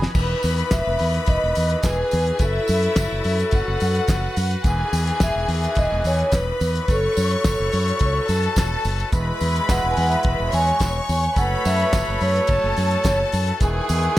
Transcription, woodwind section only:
Already playing: E3 B3 D#4 F#4 G#4
0.15 D#3 E3 B3 F#4 B4
2.40 F#3 C#4 E4 A4
4.64 D#3 E3 B3 F#4
6.88 F#3 C#4 E4 A4
9.12 E3 B3 F#4 D#5
11.37 F#3 C#4 E4 A4
13.61 G#3 B3 F#4 B4

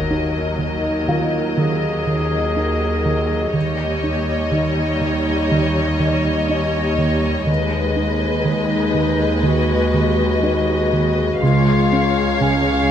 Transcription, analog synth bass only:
0.11 D#4
0.58 D#3
1.08 D#3
1.58 D#3
2.07 D#3
2.57 D#4
3.06 D#3
3.54 D#3
4.04 D#4
4.52 D#3
5.01 D#3
5.52 D#3
6.00 D#3
6.49 D#4
6.98 D#3
7.47 D#3
7.96 D#4
8.45 D#3
8.94 D#3
9.43 D#3
9.94 D#3
10.43 D#4
10.93 D#3
11.43 C#3
11.93 C#4
12.41 C#3

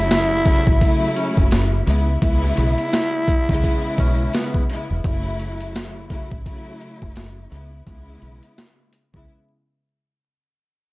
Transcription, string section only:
Already playing: C#3 F#3 A3 E4
0.43 C#3 F#3 A3 E4
0.80 C#3 F#3 A3 E4
1.85 C#3 G#3 B3 E4
2.20 C#3 G#3 B3 E4
3.49 C#3 G#3 B3 E4
4.69 C#3 G#3 B3 E4
5.03 C#3 F#3 A3 E4
6.08 C#3 F#3 A3 E4
6.44 C#3 F#3 A3 E4
7.50 C#3 G#3 B3 E4
7.85 C#3 G#3 B3 E4
9.13 C#3 G#3 B3 E4

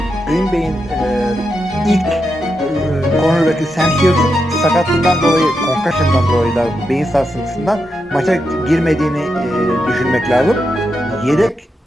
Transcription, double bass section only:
0.63 B1
1.70 D#2
2.76 F#1
3.81 F#1
4.87 F1
5.92 F#1
6.64 G#1
7.00 A#1
8.10 D#2
9.17 F#1
10.22 G#1
11.30 A#1

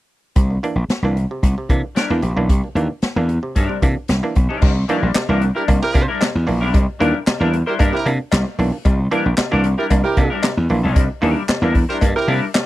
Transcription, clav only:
0.36 C3
0.50 A#3 D4
0.63 E3 A#3 D4
1.04 E3 A#3 D4
1.31 C3
1.43 A#3 D4
1.58 C3
1.70 E3 A#3 D4
2.10 E3 A#3 D4
2.22 C3
2.37 E3 A#3 D4
2.49 C3
2.64 A#3 D4
2.76 E3 A#3 D4
3.17 E3 A#3 D4
3.43 C3
3.56 A#3 D4
3.69 C3
3.82 E3 A#3 D4
4.23 E3 A#3 D4
4.50 C3
4.63 C3
4.89 E3 A#3 D4
5.04 A#3 D4
5.16 C3
5.29 E3 A#3 D4
5.42 A#3 D4
5.68 A#3 D4
5.82 C3
5.94 A#3 D4
6.21 C3
6.47 E3 A#3 D4
6.61 A#3 D4
6.74 C3
7.00 E3 A#3 D4
7.14 A#3 D4
7.27 C3
7.41 E3 A#3 D4
7.53 A#3 D4
7.79 A#3 D4
7.93 C3
8.06 A#3 D4
8.33 C3
8.59 E3 A#3 D4
8.72 A#3 D4
8.85 C3
9.11 E3 A#3 D4
9.25 A#3 D4
9.37 C3
9.52 E3 A#3 D4
9.64 A#3 D4
9.91 A#3 D4
10.04 C3
10.17 A#3 D4
10.44 C3
10.70 E3 A#3 D4
10.84 A#3 D4
10.96 C3
11.22 E3 A#3 D4
11.36 A#3 D4
11.49 C3
11.62 E3 A#3 D4
11.75 A#3 D4
12.02 A#3 D4
12.16 C3
12.28 A#3 D4
12.55 C3

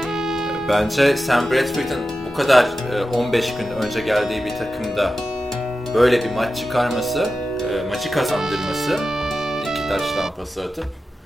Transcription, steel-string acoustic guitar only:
Already playing: B3 E4 G#4
0.02 E3
0.38 E4
0.73 G#4
1.06 E4
1.40 G#4
1.74 B3
2.09 E4
2.43 G#4
2.78 B2
3.13 D#4
3.48 F#4
3.82 D#4
4.16 F#4
4.50 B3
4.84 D#4
5.18 F#4
5.52 B2
5.86 D#4
6.21 F#4
6.56 D#4
6.91 F#4
7.25 B3
7.59 D#4
7.94 F#4
8.28 D3
8.63 D4
8.97 A3
9.31 F#4
9.65 D4
9.99 A3

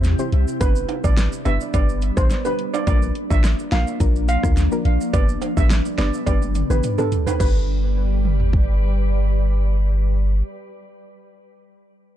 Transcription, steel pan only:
0.61 B4
1.04 D5
1.45 E5
1.74 D5
2.17 C5
2.45 B4
2.74 D5
2.87 D5
3.30 E5
3.72 F5
4.29 F5
5.13 D5
5.57 E5
5.98 D5
6.27 D5
6.70 B4
6.98 A4
7.27 B4
7.40 B4

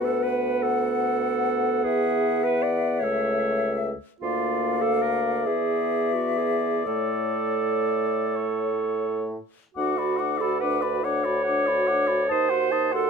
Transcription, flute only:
Already playing: B4
0.62 F#5
1.85 E5
4.21 F5
5.47 E5
6.87 C#5
9.76 D6
9.98 B5
10.19 D6
10.41 B5
10.61 D6
10.82 B5
11.05 D6
11.25 B5
11.46 D6
11.68 B5
11.88 D6
12.08 B5
12.28 D#6
12.50 C6
12.72 D#6
12.92 C6

